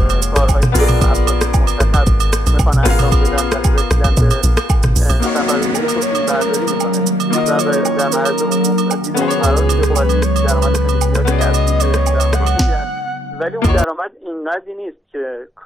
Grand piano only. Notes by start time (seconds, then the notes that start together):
Already playing: G#3 A#3 F4 F#4 G#4 C#5
0.72 B3 F4 G#4
0.78 A#4 D5
2.83 B3 F4 G#4
2.88 A#4 F5
5.20 A#3 D#4 F5
5.25 F#4 C#5
7.30 A#3 D#4 F4
7.35 F#4 A#4
9.14 B3 C#4 F#4
9.20 G#4 C5
9.28 C#5
11.25 B3 C#4 F#4
11.30 G#4 D5
11.38 D#5
13.62 A#3 D#4 F4
13.67 F#4 C#5